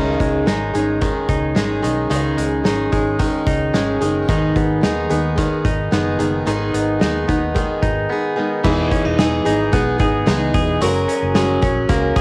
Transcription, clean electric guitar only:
0, 0, Header, 1, 2, 480
1, 0, Start_track
1, 0, Key_signature, 5, "minor"
1, 0, Tempo, 543971
1, 1862, Time_signature, 4, 2, 24, 8
1, 10771, End_track
2, 0, Start_track
2, 0, Title_t, "Clean electric guitar"
2, 0, Program_c, 0, 27
2, 0, Note_on_c, 0, 51, 70
2, 0, Note_on_c, 0, 63, 60
2, 177, Note_on_c, 0, 56, 50
2, 414, Note_off_c, 0, 63, 0
2, 417, Note_on_c, 0, 63, 54
2, 657, Note_off_c, 0, 56, 0
2, 660, Note_on_c, 0, 56, 52
2, 892, Note_off_c, 0, 51, 0
2, 896, Note_on_c, 0, 51, 66
2, 1135, Note_off_c, 0, 63, 0
2, 1139, Note_on_c, 0, 63, 56
2, 1370, Note_off_c, 0, 56, 0
2, 1374, Note_on_c, 0, 56, 57
2, 1612, Note_off_c, 0, 51, 0
2, 1615, Note_on_c, 0, 51, 52
2, 1852, Note_off_c, 0, 51, 0
2, 1856, Note_on_c, 0, 51, 70
2, 1858, Note_off_c, 0, 63, 0
2, 1862, Note_on_c, 0, 63, 57
2, 2091, Note_off_c, 0, 56, 0
2, 2095, Note_on_c, 0, 56, 55
2, 2337, Note_off_c, 0, 63, 0
2, 2340, Note_on_c, 0, 63, 54
2, 2575, Note_off_c, 0, 56, 0
2, 2578, Note_on_c, 0, 56, 54
2, 2815, Note_off_c, 0, 51, 0
2, 2818, Note_on_c, 0, 51, 69
2, 3056, Note_off_c, 0, 63, 0
2, 3059, Note_on_c, 0, 63, 54
2, 3295, Note_off_c, 0, 56, 0
2, 3299, Note_on_c, 0, 56, 54
2, 3541, Note_off_c, 0, 51, 0
2, 3545, Note_on_c, 0, 51, 51
2, 3782, Note_off_c, 0, 51, 0
2, 3786, Note_on_c, 0, 51, 67
2, 3788, Note_off_c, 0, 63, 0
2, 3791, Note_on_c, 0, 63, 58
2, 4022, Note_off_c, 0, 56, 0
2, 4026, Note_on_c, 0, 59, 52
2, 4266, Note_off_c, 0, 63, 0
2, 4269, Note_on_c, 0, 63, 55
2, 4501, Note_off_c, 0, 59, 0
2, 4504, Note_on_c, 0, 59, 52
2, 4744, Note_off_c, 0, 51, 0
2, 4747, Note_on_c, 0, 51, 65
2, 4983, Note_off_c, 0, 63, 0
2, 4987, Note_on_c, 0, 63, 57
2, 5222, Note_off_c, 0, 59, 0
2, 5225, Note_on_c, 0, 59, 56
2, 5462, Note_off_c, 0, 51, 0
2, 5465, Note_on_c, 0, 51, 52
2, 5702, Note_off_c, 0, 51, 0
2, 5705, Note_on_c, 0, 51, 72
2, 5710, Note_off_c, 0, 63, 0
2, 5713, Note_on_c, 0, 63, 61
2, 5942, Note_off_c, 0, 59, 0
2, 5946, Note_on_c, 0, 59, 53
2, 6182, Note_off_c, 0, 63, 0
2, 6185, Note_on_c, 0, 63, 55
2, 6421, Note_off_c, 0, 59, 0
2, 6425, Note_on_c, 0, 59, 49
2, 6660, Note_off_c, 0, 51, 0
2, 6664, Note_on_c, 0, 51, 67
2, 6898, Note_off_c, 0, 63, 0
2, 6902, Note_on_c, 0, 63, 55
2, 7141, Note_off_c, 0, 59, 0
2, 7145, Note_on_c, 0, 59, 56
2, 7382, Note_off_c, 0, 51, 0
2, 7385, Note_on_c, 0, 51, 52
2, 7620, Note_off_c, 0, 51, 0
2, 7624, Note_on_c, 0, 52, 76
2, 7861, Note_off_c, 0, 63, 0
2, 7864, Note_on_c, 0, 61, 57
2, 7891, Note_off_c, 0, 59, 0
2, 7985, Note_off_c, 0, 61, 0
2, 7985, Note_on_c, 0, 63, 53
2, 8106, Note_on_c, 0, 68, 66
2, 8336, Note_off_c, 0, 63, 0
2, 8346, Note_on_c, 0, 63, 55
2, 8586, Note_on_c, 0, 59, 74
2, 8821, Note_off_c, 0, 68, 0
2, 8825, Note_on_c, 0, 68, 61
2, 9054, Note_off_c, 0, 63, 0
2, 9064, Note_on_c, 0, 63, 56
2, 9300, Note_off_c, 0, 68, 0
2, 9303, Note_on_c, 0, 68, 63
2, 9540, Note_off_c, 0, 52, 0
2, 9544, Note_on_c, 0, 54, 81
2, 9590, Note_off_c, 0, 59, 0
2, 9590, Note_off_c, 0, 63, 0
2, 9777, Note_on_c, 0, 61, 56
2, 10015, Note_off_c, 0, 68, 0
2, 10019, Note_on_c, 0, 68, 66
2, 10244, Note_off_c, 0, 61, 0
2, 10255, Note_on_c, 0, 61, 61
2, 10493, Note_on_c, 0, 58, 78
2, 10727, Note_off_c, 0, 68, 0
2, 10730, Note_on_c, 0, 68, 66
2, 10771, Note_off_c, 0, 54, 0
2, 10771, Note_off_c, 0, 58, 0
2, 10771, Note_off_c, 0, 61, 0
2, 10771, Note_off_c, 0, 68, 0
2, 10771, End_track
0, 0, End_of_file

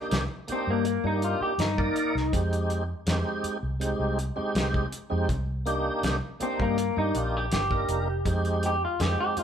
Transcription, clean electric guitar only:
0, 0, Header, 1, 2, 480
1, 0, Start_track
1, 0, Key_signature, -3, "minor"
1, 0, Tempo, 739827
1, 1512, Time_signature, 4, 2, 24, 8
1, 6119, End_track
2, 0, Start_track
2, 0, Title_t, "Clean electric guitar"
2, 0, Program_c, 0, 27
2, 339, Note_on_c, 0, 60, 86
2, 446, Note_off_c, 0, 60, 0
2, 456, Note_on_c, 0, 58, 75
2, 679, Note_off_c, 0, 58, 0
2, 693, Note_on_c, 0, 63, 75
2, 797, Note_off_c, 0, 63, 0
2, 807, Note_on_c, 0, 65, 73
2, 921, Note_off_c, 0, 65, 0
2, 924, Note_on_c, 0, 67, 84
2, 1033, Note_off_c, 0, 67, 0
2, 1039, Note_on_c, 0, 63, 90
2, 1502, Note_off_c, 0, 63, 0
2, 4169, Note_on_c, 0, 60, 82
2, 4282, Note_off_c, 0, 60, 0
2, 4293, Note_on_c, 0, 58, 92
2, 4519, Note_off_c, 0, 58, 0
2, 4531, Note_on_c, 0, 63, 80
2, 4636, Note_off_c, 0, 63, 0
2, 4645, Note_on_c, 0, 65, 81
2, 4780, Note_off_c, 0, 65, 0
2, 4780, Note_on_c, 0, 67, 83
2, 4881, Note_off_c, 0, 67, 0
2, 4888, Note_on_c, 0, 67, 88
2, 5347, Note_off_c, 0, 67, 0
2, 5618, Note_on_c, 0, 67, 78
2, 5727, Note_off_c, 0, 67, 0
2, 5740, Note_on_c, 0, 65, 68
2, 5846, Note_off_c, 0, 65, 0
2, 5846, Note_on_c, 0, 67, 72
2, 5961, Note_off_c, 0, 67, 0
2, 5972, Note_on_c, 0, 67, 88
2, 6077, Note_off_c, 0, 67, 0
2, 6092, Note_on_c, 0, 65, 80
2, 6119, Note_off_c, 0, 65, 0
2, 6119, End_track
0, 0, End_of_file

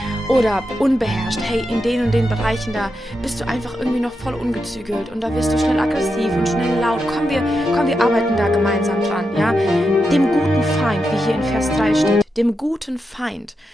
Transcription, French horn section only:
0, 0, Header, 1, 2, 480
1, 0, Start_track
1, 0, Key_signature, -3, "major"
1, 0, Tempo, 339367
1, 7, Time_signature, 3, 2, 24, 8
1, 3368, Tempo, 363196
1, 6728, Tempo, 347625
1, 8168, Tempo, 337648
1, 17057, End_track
2, 0, Start_track
2, 0, Title_t, "French horn section"
2, 0, Program_c, 0, 60
2, 7194, Note_on_c, 0, 63, 73
2, 8106, Note_off_c, 0, 63, 0
2, 8174, Note_on_c, 0, 67, 62
2, 8642, Note_on_c, 0, 65, 69
2, 8645, Note_off_c, 0, 67, 0
2, 9594, Note_on_c, 0, 63, 62
2, 9621, Note_off_c, 0, 65, 0
2, 10075, Note_off_c, 0, 63, 0
2, 10077, Note_on_c, 0, 62, 69
2, 10550, Note_on_c, 0, 65, 65
2, 10558, Note_off_c, 0, 62, 0
2, 11052, Note_on_c, 0, 70, 75
2, 11055, Note_off_c, 0, 65, 0
2, 11507, Note_on_c, 0, 68, 74
2, 11530, Note_off_c, 0, 70, 0
2, 12714, Note_off_c, 0, 68, 0
2, 12954, Note_on_c, 0, 63, 73
2, 13064, Note_off_c, 0, 63, 0
2, 13183, Note_on_c, 0, 67, 71
2, 13437, Note_off_c, 0, 67, 0
2, 13437, Note_on_c, 0, 65, 74
2, 13661, Note_on_c, 0, 67, 72
2, 13697, Note_off_c, 0, 65, 0
2, 13915, Note_on_c, 0, 65, 70
2, 13928, Note_off_c, 0, 67, 0
2, 14369, Note_on_c, 0, 63, 81
2, 14395, Note_off_c, 0, 65, 0
2, 15360, Note_off_c, 0, 63, 0
2, 15382, Note_on_c, 0, 62, 68
2, 15851, Note_off_c, 0, 62, 0
2, 15852, Note_on_c, 0, 60, 71
2, 16312, Note_off_c, 0, 60, 0
2, 16327, Note_on_c, 0, 63, 80
2, 16805, Note_off_c, 0, 63, 0
2, 16825, Note_on_c, 0, 68, 91
2, 17057, Note_off_c, 0, 68, 0
2, 17057, End_track
0, 0, End_of_file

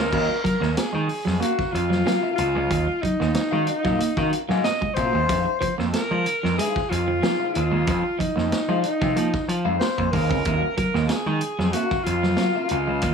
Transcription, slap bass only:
0, 0, Header, 1, 3, 480
1, 0, Start_track
1, 0, Tempo, 645856
1, 89, Time_signature, 4, 2, 24, 8
1, 9760, End_track
2, 0, Start_track
2, 0, Title_t, "Slap bass"
2, 0, Program_c, 0, 36
2, 94, Note_on_c, 0, 39, 101
2, 203, Note_off_c, 0, 39, 0
2, 454, Note_on_c, 0, 39, 94
2, 554, Note_off_c, 0, 39, 0
2, 700, Note_on_c, 0, 51, 91
2, 798, Note_off_c, 0, 51, 0
2, 940, Note_on_c, 0, 41, 83
2, 1038, Note_off_c, 0, 41, 0
2, 1295, Note_on_c, 0, 41, 86
2, 1504, Note_off_c, 0, 41, 0
2, 1770, Note_on_c, 0, 37, 94
2, 1883, Note_off_c, 0, 37, 0
2, 1897, Note_on_c, 0, 37, 77
2, 2011, Note_off_c, 0, 37, 0
2, 2011, Note_on_c, 0, 39, 101
2, 2124, Note_off_c, 0, 39, 0
2, 2384, Note_on_c, 0, 39, 80
2, 2482, Note_off_c, 0, 39, 0
2, 2618, Note_on_c, 0, 51, 90
2, 2719, Note_off_c, 0, 51, 0
2, 2857, Note_on_c, 0, 46, 82
2, 2958, Note_off_c, 0, 46, 0
2, 3101, Note_on_c, 0, 51, 99
2, 3200, Note_off_c, 0, 51, 0
2, 3345, Note_on_c, 0, 44, 101
2, 3442, Note_off_c, 0, 44, 0
2, 3691, Note_on_c, 0, 46, 86
2, 3804, Note_off_c, 0, 46, 0
2, 3820, Note_on_c, 0, 39, 86
2, 3920, Note_off_c, 0, 39, 0
2, 3932, Note_on_c, 0, 41, 94
2, 4045, Note_off_c, 0, 41, 0
2, 4302, Note_on_c, 0, 41, 91
2, 4401, Note_off_c, 0, 41, 0
2, 4543, Note_on_c, 0, 53, 91
2, 4641, Note_off_c, 0, 53, 0
2, 4786, Note_on_c, 0, 41, 79
2, 4883, Note_off_c, 0, 41, 0
2, 5137, Note_on_c, 0, 41, 88
2, 5345, Note_off_c, 0, 41, 0
2, 5617, Note_on_c, 0, 39, 90
2, 5727, Note_off_c, 0, 39, 0
2, 5736, Note_on_c, 0, 39, 85
2, 5836, Note_off_c, 0, 39, 0
2, 5853, Note_on_c, 0, 41, 107
2, 5964, Note_off_c, 0, 41, 0
2, 6219, Note_on_c, 0, 41, 87
2, 6318, Note_off_c, 0, 41, 0
2, 6454, Note_on_c, 0, 53, 84
2, 6555, Note_off_c, 0, 53, 0
2, 6702, Note_on_c, 0, 48, 79
2, 6799, Note_off_c, 0, 48, 0
2, 6808, Note_on_c, 0, 53, 101
2, 6920, Note_off_c, 0, 53, 0
2, 7048, Note_on_c, 0, 53, 95
2, 7160, Note_off_c, 0, 53, 0
2, 7170, Note_on_c, 0, 41, 104
2, 7272, Note_off_c, 0, 41, 0
2, 7422, Note_on_c, 0, 41, 90
2, 7518, Note_off_c, 0, 41, 0
2, 7531, Note_on_c, 0, 39, 89
2, 7658, Note_off_c, 0, 39, 0
2, 7658, Note_on_c, 0, 37, 85
2, 7756, Note_off_c, 0, 37, 0
2, 7774, Note_on_c, 0, 39, 109
2, 7883, Note_off_c, 0, 39, 0
2, 8133, Note_on_c, 0, 39, 86
2, 8233, Note_off_c, 0, 39, 0
2, 8370, Note_on_c, 0, 51, 96
2, 8471, Note_off_c, 0, 51, 0
2, 8610, Note_on_c, 0, 41, 90
2, 8711, Note_off_c, 0, 41, 0
2, 8965, Note_on_c, 0, 41, 92
2, 9175, Note_off_c, 0, 41, 0
2, 9445, Note_on_c, 0, 37, 85
2, 9557, Note_off_c, 0, 37, 0
2, 9575, Note_on_c, 0, 37, 86
2, 9681, Note_off_c, 0, 37, 0
2, 9681, Note_on_c, 0, 39, 101
2, 9760, Note_off_c, 0, 39, 0
2, 9760, End_track
3, 0, Start_track
3, 0, Title_t, "Muted slap bass strokes"
3, 574, Note_on_c, 9, 29, 52
3, 648, Note_off_c, 9, 29, 0
3, 2501, Note_on_c, 9, 29, 45
3, 2575, Note_off_c, 9, 29, 0
3, 2981, Note_on_c, 9, 29, 50
3, 3055, Note_off_c, 9, 29, 0
3, 4419, Note_on_c, 9, 29, 47
3, 4494, Note_off_c, 9, 29, 0
3, 6325, Note_on_c, 9, 29, 52
3, 6400, Note_off_c, 9, 29, 0
3, 8245, Note_on_c, 9, 29, 49
3, 8319, Note_off_c, 9, 29, 0
3, 9760, End_track
0, 0, End_of_file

